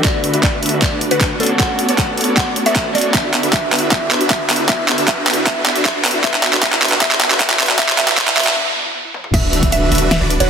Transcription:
Already playing: riser
0.02 D3 A3 B3 D4 E4 B4 D5 E5, kick, clap, closed hi-hat
0.06 F#4
0.24 closed hi-hat
0.34 D3 D4 F#4 B4 E5, closed hi-hat
0.43 D5, kick, clap, closed hi-hat
0.63 D3 D4 F#4 B4 E5, closed hi-hat
0.66 closed hi-hat
0.69 closed hi-hat
0.82 D5, kick, clap, closed hi-hat
0.92 D3 D4 F#4 B4 D5
1.01 closed hi-hat
1.11 D3 D4 F#4 B4 F#5, closed hi-hat
1.21 kick, clap, closed hi-hat
1.31 D3 D4 F#4 B4 F#5
1.39 A3 B3 C#4 D4 F#4 A4 C#5 D5, closed hi-hat
1.43 closed hi-hat
1.46 closed hi-hat
1.57 A3 B3 C#4 D4 F#4 A4 C#5 D5 F#5, kick, clap, closed hi-hat
1.79 closed hi-hat
1.89 B3 F#4 A4 C#5 D5, closed hi-hat
1.98 F#5, kick, clap, closed hi-hat
2.17 B3 F#4 A4 C#5 D5, closed hi-hat
2.21 closed hi-hat
2.24 closed hi-hat
2.37 F#5, kick, clap, closed hi-hat
2.46 B3 F#4 A4 C#5 D5
2.56 closed hi-hat
2.66 B3 F#4 A4 C#5 D5 E5, closed hi-hat
2.76 kick, clap, closed hi-hat
2.85 B3 F#4 A4 C#5 D5
2.94 A3 B3 C#4 D4 F#4 A4 C#5 D5, closed hi-hat
2.98 closed hi-hat
3.01 closed hi-hat
3.14 D3 B3 D4 E5, kick, clap, closed hi-hat
3.24 E4
3.34 B3, clap, closed hi-hat
3.43 D3 D4 F#4 B4 E5, closed hi-hat
3.53 D4 E5, kick, clap, closed hi-hat
3.63 F#4
3.72 D3 B3 D4 F#4 B4 E5, clap, closed hi-hat
3.75 closed hi-hat
3.79 E4, closed hi-hat
3.91 D3 B3 D4 F#4 E5, kick, clap, closed hi-hat
4.01 E4
4.11 B3, clap, closed hi-hat
4.21 D3 D4 F#4 B4 E5, closed hi-hat
4.30 D4 E5, kick, clap, closed hi-hat
4.40 F#4
4.50 D3 B3 D4 F#4 B4 E5, clap, closed hi-hat, open hi-hat
4.56 E4, closed hi-hat
4.69 D3 D4 F#4 B4 E5, kick, clap, closed hi-hat
4.79 E4
4.88 B3, clap, closed hi-hat
4.98 D3 D4 F#4 B4 E5, closed hi-hat
5.08 E5, kick, clap, closed hi-hat
5.18 F#4
5.27 D3 B3 D4 F#4 B4 E5, clap, closed hi-hat
5.30 closed hi-hat
5.33 E4, closed hi-hat
5.46 B3 E5, kick, clap, closed hi-hat
5.56 E4
5.66 B3, clap, closed hi-hat
5.76 D3 D4 F#4 B4 E5, closed hi-hat
5.85 D4 E5, kick, clap, closed hi-hat
5.95 F#4
6.04 D3 B3 D4 F#4 B4 E5, clap, closed hi-hat, open hi-hat
6.11 E4, closed hi-hat
6.24 B3 E5, kick, clap, closed hi-hat
6.34 E4, clap
6.43 B3, clap, closed hi-hat
6.53 D3 D4 F#4 B4 E5, clap, closed hi-hat
6.63 B3 E5, kick, clap, closed hi-hat
6.72 E4, clap
6.82 B3, clap, closed hi-hat
6.85 closed hi-hat
6.88 D3 D4 F#4 B4 E5, clap, closed hi-hat
7.01 D3 B3 D4 F#4 B4 E5, kick, clap, closed hi-hat
7.11 E4, clap
7.21 B3, clap, closed hi-hat
7.30 D3 D4 F#4 B4 E5, clap, closed hi-hat
7.40 D3 B3 D4 F#4 B4 E5, kick, clap, closed hi-hat
7.50 E4, clap
7.59 B3, clap, closed hi-hat, open hi-hat
7.66 D3 D4 F#4 B4 E5, clap, closed hi-hat
7.79 E5, kick, clap, closed hi-hat
7.89 E4, clap
7.98 D3 B3 D4 F#4 B4 E5, clap, closed hi-hat
8.08 E4, clap, closed hi-hat
8.17 B3 E5, kick, clap, closed hi-hat
8.27 E4, clap
8.37 D3 B3 D4 F#4 B4 E5, clap, closed hi-hat
8.40 closed hi-hat
8.43 E4, clap, closed hi-hat
8.56 B3
8.66 E4
8.75 B3
8.85 E4
8.95 B3
9.05 E4
9.14 B3, high tom
9.24 E4, mid tom
9.34 D1 D3 D4 F#4 B4 E5, kick, closed hi-hat, crash, impact
9.53 closed hi-hat
9.63 D1 D3 D4 F#4 B4 E5, kick, closed hi-hat
9.72 E5, closed hi-hat
9.92 D1 D3 D4 F#4 B4 E5, closed hi-hat
9.95 closed hi-hat
9.98 closed hi-hat
10.11 E5, snare, closed hi-hat
10.21 D1 D3 D4 F#4 B4 D5
10.30 closed hi-hat
10.40 D1 D3 D4 F#4 B4 C#5 F#5, closed hi-hat

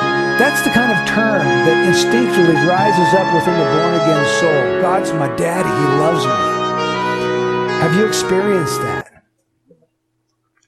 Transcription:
0.00 C#2 C#3 G#3 F4 G#5
0.37 D#4
0.71 C#4
1.39 C#3 G#3 F4 G#5
2.08 C#3 G#3 G#5
2.32 G#5
2.44 C#3
2.54 G#5
2.76 C#3 E3 C#4 E4 A5
3.46 E3 C#4 G#4 E5
3.69 E5
3.93 E5
4.15 E3 C#4 A4 C#5
4.50 F#4
4.84 E4
5.54 B1 D#3 D#4 F#4
5.89 G#4
6.24 D#3 D#4 F#4 D#5
6.59 D#5
6.78 A#4
6.94 D#3 D#4 B4
7.67 G#4
8.03 F#4
8.22 A#4
8.38 C2 D#3 D#4 G#4

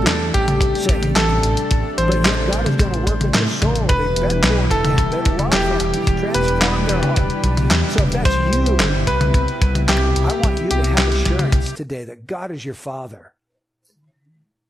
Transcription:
Already playing: C3 G3 A3 D4 A4
0.07 E2, snare, clap, closed hi-hat
0.34 A1 G4, kick, closed hi-hat
0.48 closed hi-hat, mid tom
0.61 A1, kick, closed hi-hat
0.75 closed hi-hat
0.89 A1, kick, closed hi-hat
1.03 closed hi-hat, mid tom
1.16 A1 A4, snare, clap, closed hi-hat
1.43 A1, closed hi-hat
1.57 closed hi-hat
1.71 A1, kick, closed hi-hat
1.98 A1 C5, closed hi-hat
2.12 A1, closed hi-hat
2.25 A1, snare, clap, closed hi-hat
2.53 A1, closed hi-hat
2.66 closed hi-hat, mid tom
2.79 A1, kick, closed hi-hat
2.94 closed hi-hat
3.07 A1, kick, closed hi-hat
3.21 closed hi-hat, mid tom
3.34 A2, snare, clap, closed hi-hat
3.62 A1, kick, closed hi-hat, mid tom
3.75 closed hi-hat
3.89 E1 B2 E3 G3 E4 G4 B4, kick, closed hi-hat
4.16 E1, closed hi-hat
4.30 E1, closed hi-hat
4.44 B1, snare, clap, closed hi-hat
4.71 E1 A4, kick, closed hi-hat
4.85 closed hi-hat, mid tom
4.98 E1, kick, closed hi-hat
5.12 closed hi-hat
5.25 E1, kick, closed hi-hat
5.39 closed hi-hat, mid tom
5.53 E1 G4, snare, clap, closed hi-hat
5.80 E1, closed hi-hat
5.94 closed hi-hat
6.07 E1 D4, kick, closed hi-hat
6.34 E1 B4, closed hi-hat
6.48 E1, closed hi-hat
6.62 E1, snare, clap, closed hi-hat
6.89 E1, closed hi-hat
7.03 closed hi-hat, mid tom
7.16 E1, kick, closed hi-hat
7.30 closed hi-hat
7.44 B1, kick, closed hi-hat
7.57 closed hi-hat, mid tom
7.71 E2, snare, clap, closed hi-hat
7.98 E1, kick, closed hi-hat, mid tom
8.12 closed hi-hat
8.25 C2 B2 C3 E4 C5, kick, closed hi-hat
8.52 C2, closed hi-hat
8.66 C2, closed hi-hat
8.79 G1, snare, clap, closed hi-hat
9.07 C2 B4, kick, closed hi-hat
9.21 closed hi-hat, mid tom
9.34 C2, kick, closed hi-hat
9.48 closed hi-hat
9.61 C2, kick, closed hi-hat
9.75 closed hi-hat, mid tom
9.89 C2 G4, snare, clap, closed hi-hat
10.16 C2, closed hi-hat
10.30 closed hi-hat
10.43 C2, kick, closed hi-hat
10.57 closed hi-hat
10.71 C2 G4, closed hi-hat
10.84 C2, closed hi-hat
10.98 C2, snare, clap, closed hi-hat
11.12 closed hi-hat
11.25 C2, kick, snare, closed hi-hat
11.39 closed hi-hat, mid tom
11.52 C2, kick, closed hi-hat
11.66 closed hi-hat

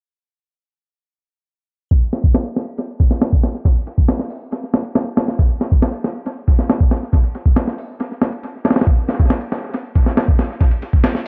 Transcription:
1.91 kick, ride
2.13 snare, ride
2.24 kick
2.34 snare, ride
2.45 ride
2.56 snare, ride
2.78 ride
3.00 kick, ride
3.11 snare
3.21 snare, ride
3.33 kick
3.43 snare, ride
3.65 kick, ride
3.76 ride
3.87 ride
3.98 kick
4.08 snare, ride
4.19 snare
4.30 open hi-hat
4.52 ride
4.74 snare, ride
4.85 ride
4.95 snare, ride
5.17 snare, ride
5.28 snare
5.39 kick, ride
5.61 snare, ride
5.72 kick
5.82 snare, ride
5.94 ride
6.04 snare, ride
6.26 ride
6.48 kick, ride
6.59 snare
6.70 snare, ride
6.80 kick
6.91 snare, ride
7.13 kick, ride
7.24 ride
7.35 ride
7.46 kick
7.56 snare, ride
7.68 snare
7.78 open hi-hat
8.00 ride
8.22 snare, ride
8.32 ride
8.43 ride
8.65 snare, ride
8.70 snare, ride
8.76 snare, ride
8.81 snare, ride
8.87 kick, ride
9.09 snare, ride
9.19 kick
9.30 snare, ride
9.41 ride
9.52 snare, ride
9.74 ride
9.95 kick, ride
10.06 snare
10.17 snare, ride
10.28 kick
10.39 snare, ride
10.61 kick, ride
10.71 ride
10.82 ride
10.93 kick
11.04 snare, ride
11.15 snare

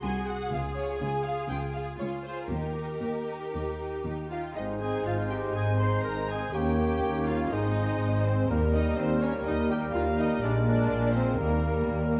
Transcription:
0.03 C2 F#4 G#4 G#5
0.27 F#4 G#4 F#5
0.51 C#2 F4 G#4 F5
0.76 F4 G#4 C#5
1.00 C#2 F4 G#4 G#5
1.24 F4 G#4 F5
1.49 C#2 F4 G#4 G5
1.74 F4 G#4 F5
1.99 C#2 F4 G#4 C#5
2.25 F4 G#4 C5
2.49 D#2 D#4 G4 A#4
2.76 D#4 G4
3.00 D#2 D#4 G4
3.27 D#4 G4
3.53 D#2 D#4 G4
3.79 D#4 G4
4.05 D#2 D#4 G4
4.31 D#4 F4 G4 F5
4.55 G#1 G#2 G#3 C4 D#4 G#4 C5 D#5
4.80 C4 D#4 G#4 G#5
5.05 G#1 G#2 F4 F5
5.30 C4 D#4 G4 G5
5.55 G#1 G#2 G#4 G#5
5.80 C4 D#4 C5 C6
6.04 G#1 G#2 A#4 A#5
6.29 C4 D#4 G#4 G#5
6.53 D#2 A#3 C#4 G4 A#4 C#5 G5
6.78 A#3 C#4 G4 G5
7.04 D#2
7.27 A#3 C#4 F4 F5
7.51 G#1 G#2 G#3 C4 D#4 G#4 C5 D#5
7.77 G#3 C4
8.01 G#1 G#2
8.25 G#3 C4 C5
8.49 D#2 G3 A#3 G4 A#4
8.73 G3 A#3 D#4 D#5
8.97 D#2 C4 C5
9.22 G3 A#3 C#4 C#5
9.46 D#2 D#4 D#5
9.71 G3 A#3 G4 G5
9.94 D#2 F4 F5
10.19 G3 A#3 D#4 D#5
10.43 A#1 A#2 G#3 D4 G#4 D5
10.66 G#3 A#3 D4 D5
10.91 A#1 A#2
11.14 G#3 A#3 C4 C5
11.38 D#2 G3 A#3 G4 A#4
11.63 G3 A#3
11.87 D#2
12.12 G3 A#3

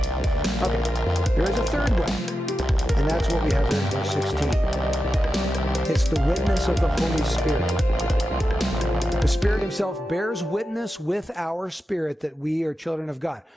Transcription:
Already playing: C2 D3 F3 A#3 C4 F4 G4 A#4 D5
0.04 closed hi-hat
0.08 F5
0.24 D2 D5, kick, closed hi-hat
0.36 C6
0.44 A#1, cross-stick, snare, closed hi-hat
0.65 A#1, closed hi-hat
0.85 A#4, closed hi-hat
0.95 closed hi-hat
1.06 F2
1.16 closed hi-hat
1.26 C3 F3 A3 F4 C5, kick, closed hi-hat
1.36 A1
1.46 closed hi-hat
1.57 C5, closed hi-hat
1.67 closed hi-hat
1.77 A1
1.83 C5, kick, closed hi-hat
1.97 G5, cross-stick
2.08 snare, closed hi-hat
2.28 cross-stick, closed hi-hat
2.48 G4, closed hi-hat
2.59 C2, closed hi-hat
2.69 kick, cross-stick
2.79 closed hi-hat
2.89 G1 D3 G3 A#3 G4 A#4, kick, closed hi-hat
3.10 A1, closed hi-hat
3.20 A#4, kick
3.30 closed hi-hat
3.44 D5
3.50 A#1 A#4, kick, closed hi-hat
3.63 A5
3.71 G2, cross-stick, snare, closed hi-hat
3.91 G2, closed hi-hat
4.12 G4, closed hi-hat
4.22 closed hi-hat
4.32 D2
4.42 closed hi-hat
4.53 D#3 G3 C4 G4 D#5, kick, closed hi-hat
4.63 C2
4.73 closed hi-hat
4.83 D#5
4.93 closed hi-hat
5.04 C2
5.14 D#5, kick, closed hi-hat
5.24 cross-stick
5.34 snare, closed hi-hat
5.55 cross-stick, closed hi-hat
5.75 C5, closed hi-hat
5.85 closed hi-hat
5.95 kick, cross-stick
6.06 closed hi-hat
6.16 A#1 D3 F3 A#3 F4 A#4 F5, kick, closed hi-hat
6.36 C2, closed hi-hat
6.46 F5, kick
6.57 closed hi-hat
6.71 C6
6.76 D2 F5, kick, closed hi-hat
6.97 A#1, cross-stick, snare, closed hi-hat
7.18 A#1, closed hi-hat
7.38 D5, closed hi-hat
7.49 closed hi-hat
7.59 F2
7.69 closed hi-hat
7.79 C3 F3 A3 F4 C5, kick, closed hi-hat
7.89 A1
8.00 closed hi-hat
8.10 C5, kick, closed hi-hat
8.20 closed hi-hat
8.30 C2
8.40 A4, kick, closed hi-hat
8.51 cross-stick
8.61 snare, closed hi-hat
8.71 A1
8.81 cross-stick, closed hi-hat
9.02 F4, closed hi-hat
9.12 A1, closed hi-hat
9.22 kick, cross-stick
9.32 closed hi-hat
9.42 G1 D3 G3 A#3 G4, kick
9.49 D5
9.55 A5

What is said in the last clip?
Okay. There is a third way. And that's what we have here in verse 16. It's the witness of the Holy Spirit. The Spirit Himself bears witness with our spirit that we are children of God.